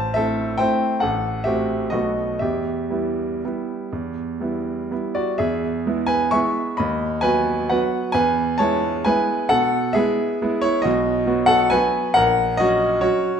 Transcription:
Already playing: A1 C5 A5
0.14 A3 C4 E4 A4 E5
0.58 A3 C4 E4 C5 G5
1.00 A1 A4 F#5
1.44 A3 C4 F#4 G4 E5
1.90 B1 A3 B3 F#4 D#5
2.39 E2 G4 E5
2.90 G3 B3 E4
3.45 G3 B3 E4
3.93 E2
4.40 G3 B3 E4
4.91 G3 B3 E4
5.15 F#4 D5
5.38 E2 G#4 E5
5.86 G#3 B3 E4
6.07 B4 G#5
6.31 G#3 B3 E4 E5 C#6
6.77 D#2 D#5 B5
7.21 F#3 B3 F#4 B4 G#5
7.70 F#3 B3 F#4 B4 F#5
8.12 E2 B4 G#5
8.58 G#3 B3 E4 C#5 A5
9.05 G#3 B3 E4 B4 G#5
9.49 B2 A4 F#5
9.93 G#3 B3 E4 G#4 E5
10.42 G#3 B3 E4
10.61 E4 C#5
10.82 B1 F#4 D#5
11.26 F#3 B3 F#4
11.46 A4 F#5
11.70 F#3 B3 F#4 B4 G#5
12.14 A#1 A#4 F#5
12.57 F#3 C#4 F#4 D#5
13.01 F#3 C#4 F#4 C#5

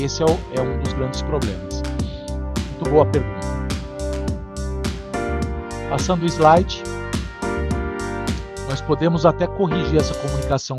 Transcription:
Already playing: G3 F4 A#4
0.00 G1, closed hi-hat
0.28 kick, snare, clap, closed hi-hat
0.56 G1 G3 A#3 D4 G4, closed hi-hat
0.71 D2
0.85 C3 G3 C4 D4 G4, kick, closed hi-hat
1.14 C2, closed hi-hat
1.42 kick, snare, clap, closed hi-hat
1.71 C2, closed hi-hat
1.85 clap
1.99 kick, closed hi-hat
2.28 C2, closed hi-hat
2.57 kick, snare, clap, closed hi-hat
2.85 C2 G3 C4 D4 G4, closed hi-hat
2.99 G2
3.14 G3 C4 D4 G4, kick, closed hi-hat
3.42 C2, open hi-hat
3.71 kick, snare, clap, closed hi-hat
3.99 C2, open hi-hat
4.14 clap
4.28 kick, closed hi-hat
4.56 C2, open hi-hat
4.85 kick, snare, clap, closed hi-hat
5.13 G1 G3 A#3 D4 F4 A#4, open hi-hat
5.28 D2
5.42 kick, closed hi-hat
5.71 G1, open hi-hat
5.99 kick, snare, clap, closed hi-hat
6.28 G1, open hi-hat
6.42 clap
6.57 kick, closed hi-hat
6.85 G1, open hi-hat
7.14 kick, snare, clap, closed hi-hat
7.42 G1 G3 A#3 D4 F4 G4, open hi-hat
7.56 D2
7.71 G3 A#3 D4 F4, kick, closed hi-hat
7.99 G1, open hi-hat
8.28 kick, snare, clap, closed hi-hat
8.57 G1, open hi-hat
8.71 clap
9.14 G1
9.71 G1 G3 A#3 D4 F4
9.85 D2
9.99 C3 G3 C4 D4 G4 C5 D5, kick, closed hi-hat, crash, tambourine, shaker
10.14 closed hi-hat, shaker
10.28 C2, open hi-hat, tambourine, shaker
10.42 C2, closed hi-hat, shaker

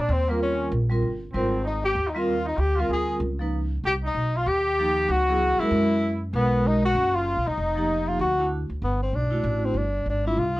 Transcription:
Already playing: D4
0.02 D4
0.09 D#2 C4
0.13 C4
0.29 G3 A#3 C4 F4 A#4
0.42 C#4
0.72 A#1
0.90 G3 C4 F4 A#4
1.02 G1
1.33 G#1 G3 C4 F4 A#4
1.37 C4
1.64 D#4
1.84 G4
1.95 D#2
2.07 D#4
2.14 G3 C4 F4 A#4
2.18 F4
2.45 D#4
2.57 D2 G4
2.76 G3 C4 F4 A#4
2.80 F4
2.89 D2 G#4
2.93 G#4
3.20 C#2
3.39 F3 A#3 D#4 B4
3.84 C2 G4
4.04 D#4
4.14 B1
4.36 F4
4.46 D#2 G4
4.78 F3 A#3 D#4 G4
5.08 C#2 F#4
5.28 F#3 B3 E4 G#4
5.59 G#3 C#4 E4 F#4 A#4, muted upright bass stroke
5.71 F#2
6.33 B1 G#3 B3 C#4 F#4 A#4
6.66 D#4
6.85 F#4
6.95 F#1
7.14 F4
7.37 B1
7.46 C2 D#4
7.57 F1
7.75 F3 A#3 D#4 G4
8.08 F4
8.19 D2 F#4
8.38 A3 D4 E4 F#4
8.70 D2
8.82 G1 B3
9.03 C4
9.13 B1 D4
9.31 A3 D4 E4 F#4
9.44 A1
9.65 C4
9.74 G1 D4
10.06 G#1 D4
10.25 G3 C4 D4 E4 F4
10.37 C2 F4
10.56 G#3 D#4

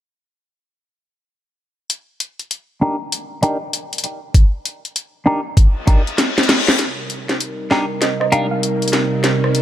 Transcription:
1.90 closed hi-hat
2.20 closed hi-hat
2.39 closed hi-hat
2.51 closed hi-hat
2.81 D4 D#4 G4 A#4
3.12 closed hi-hat
3.43 D4 D#4 G4 A#4, closed hi-hat
3.73 closed hi-hat
3.93 closed hi-hat
3.98 closed hi-hat
4.04 closed hi-hat
4.34 kick, closed hi-hat
4.65 closed hi-hat
4.85 closed hi-hat
4.96 closed hi-hat
5.26 D4 D#4 G4 A#4
5.57 kick, closed hi-hat, reverse cymbal
5.87 D4 D#4 G4 A#4, kick, closed hi-hat
6.07 closed hi-hat
6.18 snare, closed hi-hat
6.38 snare, closed hi-hat
6.43 closed hi-hat
6.49 snare, closed hi-hat
6.68 snare
6.79 C3 G3 D#4 A#4, snare, closed hi-hat, riser
7.10 closed hi-hat
7.29 snare, closed hi-hat
7.40 closed hi-hat
7.71 D4 D#4 G4 A#4, snare
8.01 D#5, snare, closed hi-hat
8.20 D#5, cross-stick
8.32 D4 D#4 G4 A#4 F5, closed hi-hat
8.51 F5
8.63 closed hi-hat
8.82 closed hi-hat
8.88 closed hi-hat
8.93 snare, closed hi-hat
9.24 snare, closed hi-hat
9.44 cross-stick
9.55 closed hi-hat

